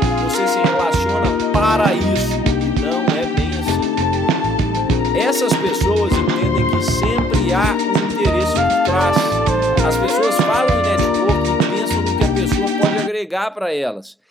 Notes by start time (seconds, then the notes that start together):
Already playing: G#4
0.00 A#1 C4 D4 F4 G#4 F5, kick, closed hi-hat
0.18 closed hi-hat
0.33 A#4, closed hi-hat
0.48 closed hi-hat
0.64 snare
0.78 muted fingered electric bass stroke, closed hi-hat
0.94 F2, kick, closed hi-hat
1.09 closed hi-hat
1.22 D#2 A#3 D#4 F4 G4 D#5, kick, closed hi-hat
1.40 muted fingered electric bass stroke, closed hi-hat
1.54 D2 F3 D4, kick, closed hi-hat
1.70 F4, closed hi-hat
1.85 A#3 G4, snare
2.00 F2 G3 D#4, closed hi-hat
2.16 B1, closed hi-hat
2.31 closed hi-hat
2.45 C2 A#3 D4 D#4 G4 G5, kick, closed hi-hat
2.61 closed hi-hat
2.77 kick, closed hi-hat
2.92 closed hi-hat
3.08 snare
3.22 muted fingered electric bass stroke, closed hi-hat
3.37 D#2, kick, closed hi-hat
3.52 closed hi-hat
3.66 F1 A3 C4 D#4 G4 A4 A5, closed hi-hat
3.82 muted fingered electric bass stroke, closed hi-hat
3.97 F1 C4 A4, closed hi-hat
4.13 G4, closed hi-hat
4.29 A3 F4, snare
4.44 A1, closed hi-hat
4.59 A1 G3 D#4, kick, closed hi-hat
4.75 D#3 C4, closed hi-hat
4.88 A#1 C4 D4 F4 G#4 A#4 A#5, kick, closed hi-hat
5.05 closed hi-hat
5.20 closed hi-hat
5.35 closed hi-hat
5.51 snare
5.66 muted fingered electric bass stroke, snare, closed hi-hat
5.81 F2, kick, closed hi-hat
5.96 closed hi-hat
6.10 D#2 A#3 D4 F4 G4 C5 C6, kick, snare
6.27 muted fingered electric bass stroke, snare
6.42 D2, high tom
6.58 high tom
6.73 muted fingered electric bass stroke, mid tom
6.88 A#1, mid tom
7.03 floor tom
7.18 floor tom
7.32 C2 A#3 D4 D#4 F#4 A#4 A#5, kick, closed hi-hat, shaker
7.41 G4
7.49 closed hi-hat, shaker
7.64 kick, closed hi-hat, shaker
7.79 closed hi-hat, shaker
7.94 snare, shaker
8.10 muted fingered electric bass stroke, closed hi-hat, shaker
8.25 D#2 D#5, kick, closed hi-hat
8.40 closed hi-hat, shaker
8.54 F1 A3 C4 D#4 G4 A4 F5 A5, closed hi-hat, shaker
8.70 muted fingered electric bass stroke, closed hi-hat, shaker
8.85 F1 C4 A4 D5, closed hi-hat
9.01 G4, closed hi-hat, shaker
9.16 A3 F4, snare, shaker
9.31 A1, closed hi-hat, shaker
9.46 A1 G3 D#4 C5, kick, closed hi-hat, shaker
9.62 D#3 C4, closed hi-hat, shaker
9.76 A#1 C4 D4 F4 G#4 A#4 F5, kick, closed hi-hat, shaker
9.92 closed hi-hat, shaker
10.08 D5, closed hi-hat, shaker
10.23 closed hi-hat, shaker
10.38 snare, shaker
10.54 muted fingered electric bass stroke, closed hi-hat, shaker
10.68 F2, kick, closed hi-hat
10.84 closed hi-hat, shaker
10.98 D#2 A#3 D4 F4 G4 A#4 A#5, kick, closed hi-hat, shaker
11.14 muted fingered electric bass stroke, closed hi-hat, shaker
11.29 D2, kick, closed hi-hat
11.45 closed hi-hat, shaker
11.60 snare, shaker
11.76 closed hi-hat, shaker
11.91 F2, closed hi-hat, shaker
12.06 closed hi-hat, shaker
12.19 C2 A#3 D4 D#4 F#4 G4 G5, kick, closed hi-hat, shaker
12.28 G4
12.36 closed hi-hat, shaker
12.52 kick, closed hi-hat, shaker
12.67 closed hi-hat, shaker
12.82 snare, shaker
12.98 snare, closed hi-hat, shaker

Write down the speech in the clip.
Você se relaciona para isso e não é bem assim. Essas pessoas entendem que sempre há um interesse por trás as pessoas falam em networking e pensam no que a pessoa pode agregar para elas.